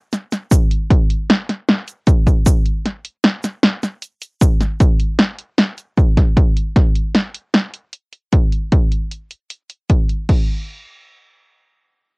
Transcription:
0.12 snare, closed hi-hat, shaker
0.32 snare, closed hi-hat, shaker
0.51 kick, closed hi-hat, shaker
0.71 closed hi-hat
0.91 kick, closed hi-hat
1.10 closed hi-hat
1.30 snare, closed hi-hat
1.49 snare, closed hi-hat
1.69 snare, closed hi-hat
1.88 closed hi-hat, shaker
2.07 kick, closed hi-hat, shaker
2.27 kick, closed hi-hat, shaker
2.46 kick, closed hi-hat, shaker
2.66 closed hi-hat
2.86 snare, closed hi-hat
3.05 closed hi-hat
3.24 snare, closed hi-hat
3.43 snare, closed hi-hat, shaker
3.63 snare, closed hi-hat
3.83 snare, closed hi-hat, shaker
4.02 closed hi-hat, shaker
4.21 closed hi-hat, shaker
4.41 kick, closed hi-hat, shaker
4.60 snare, closed hi-hat, shaker
4.80 kick, closed hi-hat, shaker
5.00 closed hi-hat
5.19 snare, closed hi-hat
5.39 closed hi-hat
5.58 snare, closed hi-hat
5.78 closed hi-hat, shaker
5.97 kick, closed hi-hat, shaker
6.17 kick, snare, closed hi-hat
6.37 kick, closed hi-hat
6.57 closed hi-hat
6.76 kick, snare, closed hi-hat
6.96 closed hi-hat
7.15 snare, closed hi-hat
7.35 closed hi-hat
7.54 snare, closed hi-hat
7.74 closed hi-hat
7.93 closed hi-hat
8.13 closed hi-hat
8.32 kick, closed hi-hat
8.52 closed hi-hat
8.72 kick, closed hi-hat
8.92 closed hi-hat
9.11 closed hi-hat
9.31 closed hi-hat
9.50 closed hi-hat
9.70 closed hi-hat
9.90 kick, closed hi-hat
10.09 closed hi-hat
10.29 kick, crash

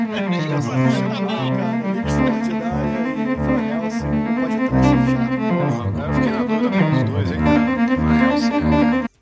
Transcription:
0.07 A3
0.17 G3
0.28 F3
0.39 D#3
0.50 D3
0.62 A#2
0.72 C3
0.85 A#3
0.95 G3
1.06 A3
1.17 G3
1.28 A3
1.39 C3
1.51 G3
1.62 A3
1.72 A#3
1.83 G3
1.95 A#3
2.06 D2
2.19 C4
2.30 A3
2.40 A#3
2.52 A3
2.63 A#3
2.72 D2
2.83 A3
2.94 A#3
3.05 C4
3.16 A3
3.27 C4
3.38 D2
3.48 C4
3.59 A3
3.71 A#3
3.81 A3
3.92 A#3
4.02 D2
4.13 A3
4.26 A#3
4.36 C4
4.48 A3
4.60 C4
4.71 C2
4.84 D4
4.95 A#3
5.07 C4
5.18 A#3
5.29 C4
5.38 A3
5.49 F3
5.60 D3
5.71 A#2
5.82 G2
5.93 D#2
6.04 D2
6.16 C4
6.28 A3
6.38 B3
6.49 A3
6.60 B3
6.70 G3
6.81 D#3
6.92 C3
7.02 A2
7.13 G2
7.24 F2
7.34 D#2
7.46 D4
7.56 A#3
7.67 C4
7.78 A#3
7.88 C4
7.98 D#2
8.09 A#3
8.20 C4
8.30 D4
8.41 A#3
8.52 D4
8.62 D#2
8.72 D4
8.82 A#3
8.92 C4
9.03 A#3

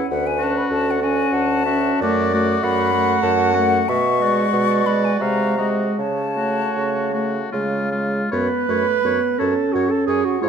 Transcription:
0.10 D2 B4 F#5
0.27 G#5
0.39 C#4 F#4
0.43 A5
0.58 B5
0.71 D2 A4 A5
0.91 F#5
1.02 C#4 F#4 G#5
1.32 D2 F#5 A5
1.65 C#4 F#4 E5
2.01 F#2 A3 F#4 D5 D6
2.34 A3 F#4
2.63 F#2 F#5 B5
2.93 A3 F#4
3.23 F#2 A5
3.54 A3 F#4 F#5
3.89 B2 E5 C#6
4.21 G#3 F#4 D5
4.53 B2
4.86 G#3 F#4 B5
5.05 G#5
5.19 C3 G#3 F#4 F5 A#5
5.57 G#3 F#4 D#5
5.99 C#3 C#5 A5
6.36 A3 F#4
6.77 C#3
7.13 A3 F#4
7.52 C#3 G#3 F4
7.92 G#3 F4
8.31 F#2 B3 B4 C#5 B5
8.68 F#2 A3 C#5
9.04 F#2 B3 C#5
9.39 F#2 C#4 A4 C#5 A5
9.73 F#2 F#4 C#5 F#5
9.90 A4 A5
10.06 F#2 G#4 C#5 G#5
10.25 F#4 F#5
10.41 G#2 G#3 F4 C#5 F5

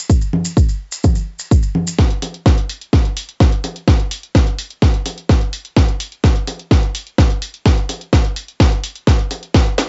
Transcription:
0.10 kick, maracas
0.21 maracas
0.33 low conga
0.45 maracas
0.57 kick, maracas
0.69 maracas
0.92 maracas
1.04 kick, low conga, maracas
1.15 maracas
1.39 maracas
1.51 kick, maracas
1.62 maracas
1.75 low conga
1.87 maracas
1.99 kick, snare, closed hi-hat
2.11 closed hi-hat
2.22 open hi-hat, low conga
2.34 closed hi-hat
2.46 kick, snare, closed hi-hat
2.58 closed hi-hat
2.70 open hi-hat
2.82 closed hi-hat
2.93 kick, snare, closed hi-hat, low conga
3.05 closed hi-hat
3.17 open hi-hat
3.29 closed hi-hat
3.40 kick, snare, closed hi-hat
3.52 closed hi-hat
3.64 open hi-hat, low conga
3.76 closed hi-hat
3.88 kick, snare, closed hi-hat
4.00 closed hi-hat
4.11 open hi-hat
4.23 closed hi-hat
4.35 kick, snare, closed hi-hat, low conga
4.47 closed hi-hat
4.59 open hi-hat
4.70 closed hi-hat
4.82 kick, snare, closed hi-hat
4.94 closed hi-hat
5.06 open hi-hat, low conga
5.18 closed hi-hat
5.29 kick, snare, closed hi-hat
5.41 closed hi-hat
5.53 open hi-hat
5.65 closed hi-hat
5.76 kick, snare, closed hi-hat, low conga
5.88 closed hi-hat
6.00 open hi-hat
6.12 closed hi-hat
6.24 kick, snare, closed hi-hat
6.36 closed hi-hat
6.47 open hi-hat, low conga
6.59 closed hi-hat
6.71 kick, snare, closed hi-hat
6.83 closed hi-hat
6.95 open hi-hat
7.07 closed hi-hat
7.18 kick, snare, closed hi-hat, low conga
7.30 closed hi-hat
7.42 open hi-hat
7.54 closed hi-hat
7.66 kick, snare, closed hi-hat
7.78 closed hi-hat
7.89 open hi-hat, low conga
8.01 closed hi-hat
8.13 kick, snare, closed hi-hat
8.25 closed hi-hat
8.36 open hi-hat
8.48 closed hi-hat
8.60 kick, snare, closed hi-hat, low conga
8.72 closed hi-hat
8.84 open hi-hat
8.96 closed hi-hat
9.07 kick, snare, closed hi-hat
9.19 closed hi-hat
9.31 open hi-hat, low conga
9.43 closed hi-hat
9.54 kick, snare, closed hi-hat
9.66 closed hi-hat
9.78 snare, open hi-hat, low conga

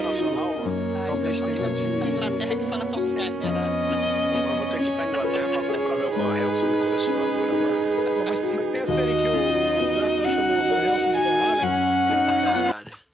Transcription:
Already playing: D#2 B3 C#4 D#4 F4 A#4 D#5
0.18 D#4 F#4
0.64 F#2 A#3 C#5
1.12 C#4
1.59 B2
2.03 A#3 C#4
2.49 B3 A#4
2.95 C#4 F#4
3.41 F2 B3 D#5
3.89 C#4
4.34 B3
4.79 C#4 C#5
5.24 F4 B4
5.69 G#4
6.16 G#2 D#4 B4
6.62 D#4
7.07 C#4
7.52 D#4
7.98 B4
8.43 F#4
8.87 D#2 D#4 F#4 D#5
9.33 C#4 F4
9.79 B3 F#4
10.25 C#4 F#5
10.71 A#4
11.16 F#4 G#5
11.62 F#2 C#4 F#5
12.09 C#4 D#4
12.55 B3 F4

